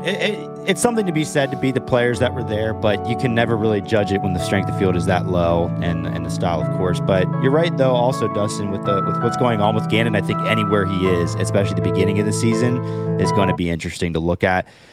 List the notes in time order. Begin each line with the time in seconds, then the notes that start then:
Already playing: D3 F#3 A3 D4 A4 D5 A5 B5
0.17 A3
0.37 D4
0.58 A3
0.75 F#3
0.94 A3 G4 G5
1.14 F#3
1.35 A3 F#4 F#5
1.54 F#3
1.75 D4
1.94 A3
2.13 F#2 A4 A5
2.32 D3
2.53 F#3
2.72 A3
2.91 D4 F#4 F#5
3.09 A3
3.29 F#3
3.46 D3
3.66 F#3 F#4 F#5
3.83 A3
4.02 F#3
4.21 D3
4.38 A2 E4 E5
4.56 E3
4.74 A3
4.92 C#4
5.12 A3
5.30 E3
5.49 A3 D4 D5
5.66 E3
5.86 A3 C#4 C#5
6.04 E3
6.22 C#4
6.41 A3
6.59 C#3 E4 E5
6.77 E3
6.95 A3
7.13 E4
7.32 A3 C#4 C#5
7.51 E4
7.72 A3
7.92 E3
8.12 A3 C#5 C#6
8.30 E4
8.50 A3
8.66 E3
8.84 C3 E5 E6
9.03 E3
9.21 G3 F#5 F#6
9.39 E4
9.56 G3
9.75 G4
9.93 E4
10.13 G3
10.30 E4 E5 E6
10.48 G4
10.67 E4
10.85 G3
11.05 A2 C5 C6
11.25 E3
11.45 A3
11.63 A4
11.82 E4
12.00 A4
12.18 E4
12.35 A4
12.52 E4 C5 C6
12.71 A4
12.89 A3
13.06 E3
13.23 B2 B4 B5
13.45 D#3